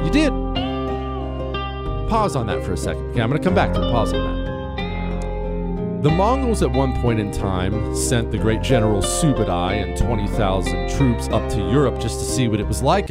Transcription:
Already playing: F1 F2 G3 C4 G4 C5
0.23 C4
0.55 C2 C3 G4
0.87 C3 G4 D#5
1.21 D#4 F4
1.40 C5
1.54 G4
1.86 G1 D#4 A#4
2.18 C2 D#3
2.50 G4 C5
2.83 D#4 C5
3.15 G1 C4 A#4
3.47 F1 F2 G#4 C5
3.76 D#5
3.81 C4 D5
4.00 A#4
4.13 G#4 C5
4.45 C2 C4 G#4
4.78 F1 F3 G#4
5.11 G#4 C5
5.44 C4
5.66 G4
5.76 A#1 G#3
6.08 C2 C3 G4 D#5
6.42 D#4
6.61 C5
6.74 G4
7.07 G1 D#4 A#4
7.40 C2 D#3
7.72 G4 C5
8.04 D#4 A#4
8.37 F1 F2 A4
8.69 F2 F4 C5
9.03 C4 D5
9.22 A4
9.36 F4 C5
9.68 C2 C4 A4
10.01 F1 G3
10.33 F4 C5
10.65 C4 G4
10.98 C2 C3 A#4
11.30 C3 G4 C5 D#5
11.63 D#4
11.82 C5
11.96 G4
12.29 G1 D#4 C5
12.61 C2 D#3
12.94 G4 A#4

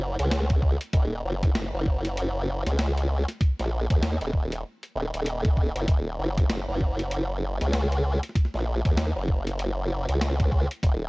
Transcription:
Already playing: F#1
0.19 C#2, closed hi-hat
0.31 snare, closed hi-hat
0.50 kick, closed hi-hat
0.62 kick
0.81 closed hi-hat
0.93 D#1, kick, closed hi-hat
1.24 F#1
1.43 kick, closed hi-hat
1.55 F#1, snare, closed hi-hat
1.74 F#1
1.86 kick
2.05 closed hi-hat
2.17 closed hi-hat
2.66 C#2, snare, closed hi-hat
2.79 snare, closed hi-hat
2.97 closed hi-hat
3.28 snare, closed hi-hat
3.41 kick, closed hi-hat
3.59 A#1, snare, closed hi-hat
3.90 D#2, kick, closed hi-hat
4.03 snare, closed hi-hat
4.21 D#1, closed hi-hat
4.33 D#1, kick
4.52 closed hi-hat
4.83 closed hi-hat
4.95 D#1
5.14 D#1, closed hi-hat
5.26 closed hi-hat
5.45 kick, closed hi-hat
5.57 kick
5.76 F#1, closed hi-hat
5.88 D#1, kick, closed hi-hat
6.19 F#1
6.38 kick, closed hi-hat
6.50 F#1, snare, closed hi-hat
6.69 F#1
6.81 kick
6.99 closed hi-hat
7.11 closed hi-hat
7.61 C#2, snare, closed hi-hat
7.73 snare, closed hi-hat
7.92 closed hi-hat
8.23 snare, closed hi-hat
8.29 snare
8.35 kick, snare, closed hi-hat
8.45 snare
8.54 A#1, snare
8.85 D#2, kick, closed hi-hat
8.97 snare, closed hi-hat
9.16 F#1
9.28 kick
9.47 closed hi-hat
9.59 closed hi-hat
10.09 C#2, closed hi-hat
10.21 snare, closed hi-hat
10.40 kick, closed hi-hat
10.52 kick
10.71 closed hi-hat
10.83 D#1, kick, closed hi-hat

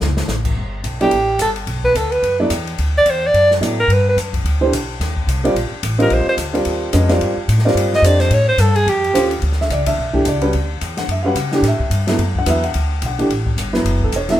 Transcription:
0.00 C#2, snare
0.17 snare
0.28 A1, snare, hi-hat pedal
0.45 kick, crash
0.57 G1
0.84 B1, hi-hat pedal, ride
1.00 F#3 B3 E4 G4 A4 D5, ride
1.11 A1, ride
1.39 G1 A4, hi-hat pedal, ride
1.56 ride
1.67 B1, ride
1.84 B4, kick
1.95 D2 A4, hi-hat pedal, ride
2.11 B4, ride
2.23 F#2, ride
2.39 F#3 B3 E4 A4 D5
2.50 E2, hi-hat pedal, ride
2.67 ride
2.78 D2, ride
2.98 D5
3.06 E2, hi-hat pedal, ride
3.10 C5
3.26 D5
3.34 F#2, ride
3.51 snare
3.61 A2 F#3 B3 E4 A4 D5, hi-hat pedal, ride
3.80 A#4
3.88 G2, ride
3.92 B4
4.09 B4
4.17 F#2, hi-hat pedal, ride
4.33 kick, ride
4.44 D2, ride
4.61 E3 A3 D4 G4 C5
4.71 B1, hi-hat pedal, ride
5.00 D#2, snare, ride
5.17 kick
5.27 C2, hi-hat pedal, ride
5.44 G3 C4 F4 A#4 D5, ride
5.55 A#1, ride
5.71 muted upright bass stroke
5.83 A1, hi-hat pedal, ride
5.98 G3 C4 F4 A#4 D#5, ride
6.10 A#1 C5, ride
6.27 C5, muted upright bass stroke
6.37 D2, hi-hat pedal, ride
6.53 G3 C4 F4 A#4 D5, ride
6.65 D#2, ride
6.93 F2 G#3 C#4 F#4 B4 D#5, hi-hat pedal, ride
7.09 G3 C4 F4 A#4 D5, snare, ride
7.21 ride
7.37 muted upright bass stroke
7.48 A2, hi-hat pedal, ride
7.59 snare
7.65 G3 C4 F4 A#4 D5, snare
7.75 G2, ride
7.93 D#5, snare
8.02 F2 A3 D4 G4 C5 D5 D#5, hi-hat pedal, ride
8.20 C5, snare, ride
8.30 A2 C#5, ride
8.48 C5
8.58 G2 A4, hi-hat pedal, ride
8.75 G#4, ride
8.86 F2 G4, ride
9.04 ride
9.13 D#2 A3 C#4 F4 G4 C5, hi-hat pedal, ride
9.31 ride
9.42 D2, ride
9.52 snare
9.61 E5, snare
9.70 C#2 D5, hi-hat pedal, ride
9.86 E5, kick, ride
9.98 B1
10.13 E3 A3 D4 G4, kick
10.25 C#2 D5, hi-hat pedal, ride
10.41 G3 C#4 F#4 B4, ride
10.53 D2, ride
10.81 E2, hi-hat pedal, ride
10.97 F#5, snare, ride
11.08 F#2 E5, ride
11.24 G3 C#4 F#4 B4 F#5
11.35 C#3, hi-hat pedal, ride
11.52 E3 A3 D4 G4, snare
11.62 A2, snare, ride
11.68 E5
11.80 muted upright bass stroke, kick
11.90 G2, hi-hat pedal, ride
12.07 F#3 B3 E4 A4, snare, ride
12.18 F#2, ride
12.35 F#5, kick
12.46 E2 F#3 B3 E4 B4 E5, hi-hat pedal, ride
12.64 F#5, ride
12.74 D2, ride
13.02 B1, hi-hat pedal, ride
13.06 F#5
13.19 E3 A3 D4 G4, ride
13.29 A1, ride
13.46 kick
13.57 G1, hi-hat pedal, ride
13.73 F#3 B3 E4 B4, snare
13.85 F#1, ride
14.01 A4, kick
14.12 E1 C#5, hi-hat pedal, ride
14.29 F#3 B3 E4 A4 E5, snare, ride

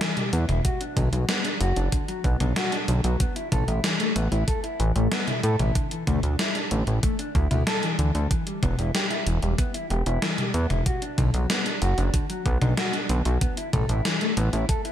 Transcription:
0.01 E3, snare, closed hi-hat
0.17 G3, closed hi-hat, mid tom
0.33 E2 B3, closed hi-hat
0.49 E1 E4, closed hi-hat, mid tom
0.65 F#4, kick, closed hi-hat
0.81 D4, closed hi-hat
0.97 B1 D3, kick, closed hi-hat, mid tom
1.13 B1 F#3, closed hi-hat
1.29 B3, snare, closed hi-hat
1.45 D4, closed hi-hat
1.61 F#1 F#4, closed hi-hat
1.76 F#1 D4, closed hi-hat
1.92 D3, kick, closed hi-hat
2.08 F#3, closed hi-hat
2.24 B1 B3, kick, closed hi-hat
2.40 B1 D4, closed hi-hat, mid tom
2.56 F#4, snare, closed hi-hat
2.72 D4, closed hi-hat
2.88 B1 D3, closed hi-hat
3.04 B1 F#3, closed hi-hat
3.20 B3, kick, closed hi-hat
3.36 E4, closed hi-hat
3.52 A1 A4, kick, closed hi-hat, mid tom
3.68 A1 E4, closed hi-hat
3.84 E3, snare, closed hi-hat
4.00 A3, closed hi-hat
4.16 A1 B3, closed hi-hat
4.32 A1 E4, closed hi-hat
4.48 A4, kick, closed hi-hat
4.64 E4, closed hi-hat
4.80 A1 E3, closed hi-hat
4.96 A1 A3, closed hi-hat
5.12 B3, snare, closed hi-hat
5.28 E4, closed hi-hat, mid tom
5.43 A2 A4, closed hi-hat
5.59 A1 E4, closed hi-hat, mid tom
5.75 D3, kick, closed hi-hat
5.91 E3, closed hi-hat
6.07 D2 A3, kick, closed hi-hat, mid tom
6.23 D2 D4, closed hi-hat
6.39 E4, snare, closed hi-hat
6.55 D4, closed hi-hat
6.71 A1 D3, closed hi-hat
6.87 A1 E3, closed hi-hat
7.03 A3, kick, closed hi-hat
7.19 D4, closed hi-hat
7.35 D2 E4, kick, closed hi-hat
7.51 D2 E4, closed hi-hat, mid tom
7.67 A4, snare, closed hi-hat
7.83 E3, closed hi-hat
7.99 D2 E3, closed hi-hat
8.15 D2 D3, closed hi-hat
8.31 E3, kick, closed hi-hat
8.47 G3, closed hi-hat
8.63 E1 B3, kick, closed hi-hat, mid tom
8.79 E1 E4, closed hi-hat
8.95 G4, snare, closed hi-hat
9.11 E4, closed hi-hat
9.27 E1 E3, closed hi-hat
9.42 E1 G3, closed hi-hat
9.58 B3, kick, closed hi-hat
9.74 E4, closed hi-hat
9.90 E1 G4, closed hi-hat
10.06 E1 E4, closed hi-hat
10.22 E3, snare, closed hi-hat
10.38 G3, closed hi-hat, mid tom
10.54 E2 B3, closed hi-hat
10.70 E1 E4, closed hi-hat, mid tom
10.86 F#4, kick, closed hi-hat
11.02 D4, closed hi-hat
11.18 B1 D3, kick, closed hi-hat, mid tom
11.34 B1 F#3, closed hi-hat
11.50 B3, snare, closed hi-hat
11.66 D4, closed hi-hat
11.82 F#1 F#4, closed hi-hat
11.98 F#1 D4, closed hi-hat
12.14 D3, kick, closed hi-hat
12.30 F#3, closed hi-hat
12.46 B1 B3, kick, closed hi-hat
12.62 B1 D4, closed hi-hat, mid tom
12.77 F#4, snare, closed hi-hat
12.93 D4, closed hi-hat
13.09 B1 D3, closed hi-hat
13.25 B1 F#3, closed hi-hat
13.41 B3, kick, closed hi-hat
13.57 E4, closed hi-hat
13.73 A1 A4, kick, closed hi-hat, mid tom
13.89 A1 E4, closed hi-hat
14.05 E3, snare, closed hi-hat
14.21 A3, closed hi-hat
14.37 A1 B3, closed hi-hat
14.53 A1 E4, closed hi-hat
14.69 A4, kick, closed hi-hat
14.85 E4, closed hi-hat

